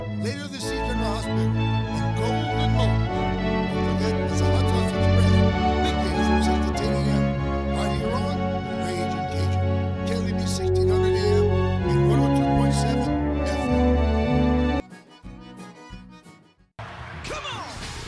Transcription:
Already playing: violin section E5
0.00 cello section G#2, viola section G#3 B3, violin section E4 B4
0.29 cello section F#2
0.59 double bass section A1, cello section A2, viola section A3 C#4, violin section E4 A4 A5
0.91 viola section A3 C#4, violin section E4 A4
1.22 double bass section A1, cello section A2, viola section A3 C#4, violin section E4 A4 B5
1.53 viola section A3 C#4, violin section E4 A4 A5
1.84 double bass section A1, cello section A2, viola section A3 C#4, violin section E4 A4 G#5
2.15 viola section A3 C#4, violin section E4 A4 F#5
2.47 double bass section A1, cello section A2, viola section A3 C#4, violin section E4 A4
2.75 viola section A3 C#4, violin section E4 A4 E5
3.06 double bass section F#1, cello section F#2, viola section A3 D4, violin section F#4 A4 F#5
3.38 viola section A3 D4, violin section F#4 A4 E5
3.69 double bass section F#1, cello section F#2, viola section A3 D4, violin section F#4 A4 D5
4.00 viola section A3 D4, violin section F#4 A4 C#5
4.30 double bass section F#1, cello section F#2, viola section A3 D4, violin section F#4 A4 D5
4.59 viola section A3 D4, violin section F#4 A4
4.77 violin section E5
4.90 double bass section F#1, cello section F#2, viola section A3 D4, violin section F#4 A4 D5
5.22 viola section A3 D4, violin section F#4 A4
5.51 cello section D2, double bass section D2, viola section F#3 D4, violin section F#4 A4 F#5
5.82 viola section F#3 D4, violin section F#4 A4
6.12 cello section D2, double bass section D2, viola section F#3 D4, violin section F#4 A4 G#5
6.43 viola section F#3 D4, violin section F#4 A4 F#5
6.74 cello section C#2, double bass section C#2, viola section G#3 C#4, violin section F4 C#5 F5
7.05 viola section G#3 C#4, violin section F4 C#5
7.36 cello section C#2, double bass section C#2, viola section G#3 C#4, violin section F4 C#5
7.68 viola section G#3 C#4, violin section F4 C#5 F5
8.00 double bass section F#1, cello section F#2, viola section A3 C#4, violin section F#4 C#5 F#5
8.31 viola section A3 C#4, violin section F#4 C#5
8.64 double bass section F#1, cello section F#2, viola section A3 C#4, violin section F#4 C#5
8.96 viola section A3 C#4, violin section F#4 C#5
9.27 double bass section F#1, cello section F#2, viola section A3 C#4, violin section F#4 C#5
9.61 viola section A3 C#4, violin section F#4 C#5
9.93 double bass section F#1, cello section F#2, viola section A3 C#4, violin section F#4 C#5
10.26 viola section A3 C#4, violin section F#4 C#5
10.56 double bass section F#1, cello section F#2, french horn section F#4
10.88 viola section C#5, violin section F#5 A5
11.19 double bass section F#1, cello section F#2, french horn section G#4
11.50 french horn section F#4, viola section C#5, violin section F#5 A5
11.80 double bass section C#2, cello section C#3, french horn section F4, viola section B4, violin section F5 G#5
12.11 french horn section C#4, viola section B4, violin section F5 G#5
12.43 double bass section C#2, cello section C#3
12.73 french horn section B3, viola section B4, violin section F5 G#5
13.04 double bass section D2, cello section D3, french horn section D4
13.33 french horn section C#4, viola section D5, violin section F#5 A5
13.64 double bass section D2, cello section D3, french horn section B3
13.95 french horn section A3, viola section D5, violin section F#5 A5
14.26 double bass section D2, cello section D3, french horn section B3
14.56 viola section D5, violin section F#5 A5
14.73 french horn section C#4

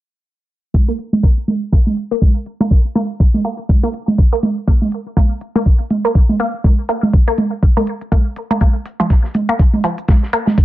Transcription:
0.74 kick, high conga
0.88 synth arpeggio sound A#3
0.99 open hi-hat
1.13 high conga
1.23 synth arpeggio sound A#3, kick
1.48 open hi-hat, high conga
1.72 synth arpeggio sound A#3, kick
1.87 high conga
1.97 open hi-hat
2.11 synth arpeggio sound A#3, open hi-hat
2.22 kick, high conga
2.46 open hi-hat
2.60 synth arpeggio sound A#3, high conga
2.71 kick
2.95 synth arpeggio sound A#3, open hi-hat, high conga
3.20 kick
3.34 high conga
3.45 synth arpeggio sound A#3, open hi-hat
3.69 kick, high conga
3.83 synth arpeggio sound A#3
3.94 open hi-hat
4.08 open hi-hat, high conga
4.18 kick
4.33 synth arpeggio sound A#3
4.43 open hi-hat, high conga
4.67 synth arpeggio sound A#3, kick
4.82 high conga
4.92 open hi-hat
5.17 synth arpeggio sound A#3, kick, high conga
5.41 open hi-hat
5.55 synth arpeggio sound A#3, high conga
5.66 kick
5.90 open hi-hat, high conga
6.05 synth arpeggio sound A#3, open hi-hat
6.15 kick
6.29 high conga
6.40 synth arpeggio sound A#3, open hi-hat
6.64 kick, high conga
6.89 synth arpeggio sound A#3, open hi-hat
7.03 high conga
7.13 kick
7.28 synth arpeggio sound A#3
7.38 open hi-hat, high conga
7.63 kick
7.77 synth arpeggio sound A#3, high conga
7.87 open hi-hat
8.01 open hi-hat
8.12 synth arpeggio sound A#3, kick, high conga
8.36 open hi-hat
8.51 synth arpeggio sound A#3, high conga
8.61 synth arpeggio sound A#3, kick, closed hi-hat, high conga
8.86 closed hi-hat, open hi-hat
9.00 synth arpeggio sound F3, high conga
9.10 kick, snare, closed hi-hat
9.24 snare
9.34 closed hi-hat, open hi-hat, high conga
9.49 synth arpeggio sound A#3
9.59 kick, closed hi-hat
9.73 high conga
9.84 synth arpeggio sound F3, closed hi-hat, open hi-hat
9.98 open hi-hat
10.08 kick, snare, closed hi-hat, high conga
10.23 snare
10.33 synth arpeggio sound A#3, closed hi-hat, open hi-hat
10.47 snare, high conga
10.58 kick, closed hi-hat

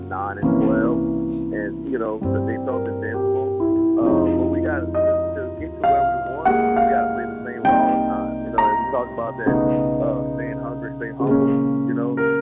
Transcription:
Already playing: upright bass F#2, grand piano C#3 F#3 G#3 A#3 F4 F#4
0.42 upright bass C2, grand piano C3 E3 A#3 C#4
2.21 upright bass G2, grand piano G3 C4
2.69 grand piano A#4
3.14 grand piano G4
3.60 grand piano E4
3.76 upright bass G2
4.00 grand piano C3 F3
4.05 upright bass F2, grand piano G#3 D#4
4.95 grand piano D#5
5.57 upright bass D#2
5.84 upright bass C2, grand piano F5
6.45 grand piano G#3 A#3 G#4 F#5
6.77 grand piano F5
7.38 muted upright bass stroke
7.63 grand piano C3 G3 A#3 G5
7.68 upright bass C2, grand piano D#4
8.58 grand piano A#5
9.17 upright bass C2
9.46 upright bass B1, grand piano C#3 A3 B3 D#4
11.20 grand piano C#3
11.24 upright bass A#1, grand piano G#3 A#3
11.31 grand piano C#4
12.17 grand piano A#4

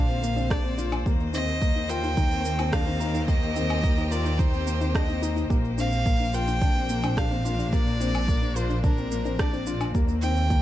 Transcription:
Already playing: double bass section A#1, string quartet A#2 D3 A#3 C5, violin F5
0.09 felt piano C4, shaker
0.22 felt piano A#3, shaker
0.36 felt piano C4, synth arpeggio sound D4, shaker
0.50 felt piano D4, synth arpeggio sound G4, violin D5, kick, cross-stick, shaker
0.64 felt piano C4, synth arpeggio sound D4, shaker
0.78 synth arpeggio sound D4, felt piano F4, shaker
0.92 synth arpeggio sound D4, low woodblock, shaker
1.06 double bass section D#2, string quartet D#3, felt piano A#3, synth arpeggio sound G4, kick, shaker
1.20 shaker
1.34 felt piano C4, synth arpeggio sound D#4, violin D#5, shaker
1.48 shaker
1.61 felt piano A#3, kick, shaker
1.76 synth arpeggio sound D#4, shaker
1.89 felt piano F4, synth arpeggio sound A#4, violin G5, shaker
2.03 synth arpeggio sound D#4, shaker
2.17 synth arpeggio sound D#3, felt piano D#4, kick, shaker
2.25 string quartet G4
2.31 felt piano C4, shaker
2.44 felt piano A#3, shaker
2.58 felt piano C4, synth arpeggio sound D#4, low woodblock, shaker
2.72 felt piano D4, synth arpeggio sound G4, violin F5, kick, cross-stick, shaker
2.86 felt piano C4, synth arpeggio sound D#4, shaker
3.00 felt piano D#4, synth arpeggio sound D#4, shaker
3.14 synth arpeggio sound D#4, shaker
3.28 felt piano A#3, synth arpeggio sound G4, violin D#5, kick, shaker
3.42 shaker
3.55 felt piano C4, synth arpeggio sound D#4, shaker
3.70 low woodblock, shaker
3.83 felt piano A#3, kick, shaker
3.98 synth arpeggio sound D#4, shaker
4.11 felt piano F4, synth arpeggio sound A#4, violin D5, shaker
4.25 synth arpeggio sound D#4, shaker
4.39 synth arpeggio sound D#3, felt piano D#4, violin C5, kick, shaker
4.53 felt piano C4, shaker
4.66 felt piano A#3, shaker
4.81 felt piano C4, synth arpeggio sound D#4, shaker
4.94 felt piano D4, synth arpeggio sound G4, violin D#5, kick, cross-stick, shaker
5.08 felt piano C4, synth arpeggio sound D#4, shaker
5.22 felt piano D#4, synth arpeggio sound D#4, shaker
5.36 synth arpeggio sound D#4, shaker
5.50 double bass section A#1, string quartet A#2, felt piano A#3, synth arpeggio sound G4, kick, shaker
5.65 shaker
5.78 felt piano C4, synth arpeggio sound D4, violin F5, shaker
5.92 shaker
6.06 felt piano A#3, kick, shaker
6.20 synth arpeggio sound D4, shaker
6.33 felt piano F4, synth arpeggio sound A#4, violin G5, shaker
6.40 string quartet D4
6.48 synth arpeggio sound D4, shaker
6.62 synth arpeggio sound D3, felt piano D4, kick, shaker
6.75 felt piano C4, shaker
6.89 felt piano A#3, shaker
7.03 felt piano C4, synth arpeggio sound D4, low woodblock, shaker
7.17 felt piano D4, synth arpeggio sound G4, violin F5, kick, cross-stick, shaker
7.31 felt piano C4, synth arpeggio sound D4, shaker
7.45 synth arpeggio sound D4, felt piano F4, shaker
7.59 synth arpeggio sound D4, shaker
7.72 felt piano A#3, synth arpeggio sound G4, violin D5, kick, shaker
7.87 shaker
8.00 felt piano C4, synth arpeggio sound D4, shaker
8.15 low woodblock, shaker
8.28 felt piano A#3, kick, shaker
8.42 synth arpeggio sound D4, shaker
8.55 felt piano F4, synth arpeggio sound A#4, violin C5, shaker
8.70 synth arpeggio sound D4, shaker
8.83 synth arpeggio sound D3, felt piano D4, violin A#4, kick, shaker
8.97 felt piano C4, shaker
9.11 felt piano A#3, shaker
9.25 felt piano C4, synth arpeggio sound D4, shaker
9.39 felt piano D4, synth arpeggio sound G4, violin D5, kick, cross-stick, shaker
9.53 felt piano C4, synth arpeggio sound D4, shaker
9.67 synth arpeggio sound D4, felt piano F4, shaker
9.81 synth arpeggio sound D4, low woodblock, shaker
9.94 double bass section D#2, string quartet D#3, felt piano A#3, synth arpeggio sound G4, kick, shaker
10.08 shaker
10.22 felt piano C4, synth arpeggio sound D#4, violin G5, shaker
10.37 shaker
10.50 synth arpeggio sound D#3, felt piano A#3, kick, shaker

